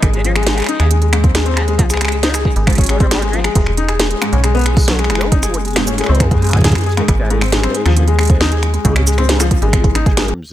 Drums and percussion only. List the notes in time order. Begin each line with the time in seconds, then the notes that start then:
0.02 finger snap, kick, closed hi-hat
0.14 closed hi-hat
0.25 closed hi-hat
0.36 finger snap, closed hi-hat
0.43 snare, closed hi-hat
0.47 closed hi-hat
0.50 closed hi-hat
0.58 finger snap, closed hi-hat
0.60 finger snap, closed hi-hat
0.62 finger snap, closed hi-hat
0.64 finger snap, closed hi-hat
0.66 finger snap, closed hi-hat
0.69 closed hi-hat
0.80 finger snap, closed hi-hat
0.91 closed hi-hat
1.02 closed hi-hat
1.13 finger snap, closed hi-hat
1.24 kick, closed hi-hat
1.35 finger snap, snare, closed hi-hat
1.46 closed hi-hat
1.57 finger snap, closed hi-hat
1.68 closed hi-hat
1.79 kick, closed hi-hat
1.90 finger snap, closed hi-hat, cabasa
1.94 finger snap
1.97 finger snap
2.01 finger snap, closed hi-hat
2.05 finger snap
2.08 finger snap, closed hi-hat
2.23 snare, closed hi-hat
2.34 finger snap, closed hi-hat, cabasa
2.45 kick
2.56 closed hi-hat
2.67 finger snap, kick, closed hi-hat
2.70 closed hi-hat
2.73 closed hi-hat
2.75 closed hi-hat
2.78 kick, closed hi-hat
2.81 closed hi-hat
2.84 closed hi-hat
2.86 finger snap, closed hi-hat
2.89 closed hi-hat
3.00 kick, closed hi-hat
3.11 finger snap, snare, closed hi-hat
3.22 closed hi-hat
3.33 closed hi-hat
3.44 finger snap, closed hi-hat
3.55 kick, closed hi-hat
3.66 finger snap
3.77 closed hi-hat
3.88 finger snap, closed hi-hat
4.00 snare, closed hi-hat
4.11 closed hi-hat
4.22 finger snap, closed hi-hat
4.33 closed hi-hat
4.44 finger snap, closed hi-hat
4.55 closed hi-hat
4.57 closed hi-hat
4.59 closed hi-hat
4.61 closed hi-hat
4.64 finger snap, closed hi-hat
4.66 closed hi-hat
4.77 kick, closed hi-hat
4.88 snare, closed hi-hat
4.99 finger snap, closed hi-hat
5.04 finger snap
5.10 finger snap, closed hi-hat
5.15 finger snap
5.21 finger snap, closed hi-hat
5.32 kick, closed hi-hat
5.43 finger snap, closed hi-hat, cabasa
5.54 closed hi-hat
5.65 closed hi-hat
5.68 closed hi-hat
5.71 closed hi-hat
5.73 finger snap, snare, closed hi-hat
5.76 closed hi-hat
5.82 closed hi-hat
5.84 closed hi-hat
5.87 closed hi-hat, cabasa
5.98 finger snap, closed hi-hat
6.01 finger snap
6.04 finger snap
6.06 finger snap
6.15 closed hi-hat
6.20 finger snap, kick, closed hi-hat
6.31 kick, closed hi-hat
6.42 closed hi-hat
6.44 closed hi-hat
6.47 closed hi-hat
6.49 closed hi-hat
6.51 finger snap, kick, closed hi-hat
6.56 kick, closed hi-hat
6.59 kick, closed hi-hat
6.61 kick
6.64 kick, snare, closed hi-hat
6.67 kick, closed hi-hat
6.70 kick, closed hi-hat
6.72 finger snap, kick, closed hi-hat
6.78 closed hi-hat
6.81 closed hi-hat
6.84 closed hi-hat
6.86 closed hi-hat
6.89 closed hi-hat
6.92 closed hi-hat
6.95 finger snap, closed hi-hat
6.97 closed hi-hat
7.08 finger snap, kick, closed hi-hat
7.30 closed hi-hat
7.41 finger snap, closed hi-hat
7.44 closed hi-hat
7.46 closed hi-hat
7.48 closed hi-hat
7.50 snare, closed hi-hat
7.52 closed hi-hat
7.63 finger snap, closed hi-hat
7.74 closed hi-hat
7.86 finger snap, closed hi-hat
7.97 closed hi-hat
8.08 closed hi-hat
8.19 finger snap, closed hi-hat
8.21 closed hi-hat
8.23 closed hi-hat
8.25 closed hi-hat
8.27 closed hi-hat
8.30 kick, closed hi-hat
8.41 finger snap, snare
8.52 closed hi-hat
8.63 finger snap, closed hi-hat
8.74 closed hi-hat
8.85 kick, closed hi-hat
8.96 finger snap, closed hi-hat
9.07 closed hi-hat, cabasa
9.18 finger snap, closed hi-hat
9.29 snare, closed hi-hat
9.40 finger snap, closed hi-hat, cabasa
9.51 kick, closed hi-hat
9.62 closed hi-hat
9.73 finger snap, kick, closed hi-hat
9.84 kick, closed hi-hat
9.95 finger snap, closed hi-hat
10.06 kick, closed hi-hat
10.17 finger snap, snare, closed hi-hat
10.28 closed hi-hat